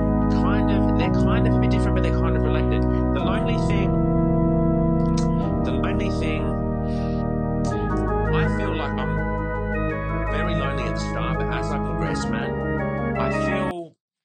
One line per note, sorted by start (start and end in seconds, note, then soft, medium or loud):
0.00 1.01 G#1 medium
0.00 1.01 G#2 loud
0.00 1.01 G#3 medium
0.00 1.01 B3 medium
0.00 1.01 D#4 medium
1.04 3.16 B1 medium
1.04 3.16 B2 medium
1.04 3.16 F#3 medium
1.04 3.16 B3 medium
1.04 3.16 D#4 medium
3.20 5.40 C#1 medium
3.20 5.40 C#2 medium
3.20 5.40 E3 medium
3.20 5.40 A#3 medium
3.20 5.40 E4 medium
5.43 7.67 D#1 medium
5.43 7.67 D#2 medium
5.43 7.67 G3 medium
5.43 7.67 A#3 medium
5.43 7.67 D#4 medium
7.71 9.87 G#1 medium
7.71 9.87 G#2 medium
7.71 7.87 G#4 loud
7.90 8.06 D#4 medium
7.90 8.06 F#4 medium
8.09 8.25 G#3 medium
8.09 8.24 G#4 loud
8.26 8.43 D#3 medium
8.26 8.42 A#4 loud
8.45 8.61 G#3 medium
8.45 9.16 B4 loud
8.64 8.80 D#4 medium
8.82 8.98 G#3 medium
9.01 9.17 D#3 medium
9.19 9.35 G#3 medium
9.19 9.71 B4 loud
9.38 9.54 D#4 medium
9.56 9.72 G#3 medium
9.74 9.88 D#3 medium
9.74 9.89 D#5 medium
9.91 12.03 G#1 medium
9.91 12.03 G#2 medium
9.91 10.22 C#5 loud
10.09 10.25 E4 medium
10.27 10.43 G#3 medium
10.27 10.58 D#5 medium
10.46 10.61 E3 medium
10.64 10.79 G#3 medium
10.64 11.33 C#5 loud
10.81 10.97 E4 medium
11.00 11.16 G#3 medium
11.18 11.33 E3 medium
11.35 11.51 G#3 medium
11.35 12.05 G#4 loud
11.53 11.69 E4 medium
11.70 11.87 G#3 medium
11.90 12.05 E3 medium
12.07 13.71 C#2 medium
12.07 13.71 C#3 medium
12.07 12.13 A#4 loud
12.14 12.20 G#4 medium
12.20 12.40 A#3 medium
12.20 12.76 A#4 loud
12.42 12.58 G3 medium
12.61 12.77 D#4 medium
12.79 12.95 G3 medium
12.79 13.09 C#5 loud
12.98 13.13 A#3 medium
13.16 13.31 G3 medium
13.16 13.30 E5 loud
13.33 13.48 D#4 medium
13.33 13.48 D#5 loud
13.51 13.67 G3 medium
13.51 13.71 C#5 loud